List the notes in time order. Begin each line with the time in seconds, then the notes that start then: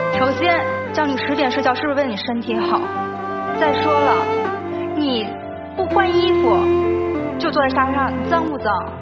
0.00 C5
0.35 C5
0.88 A4
2.48 F4
2.84 G4
3.20 G4
3.55 A4
4.45 G4
4.64 F4
5.35 F2
5.90 F4
7.15 D4
7.33 C4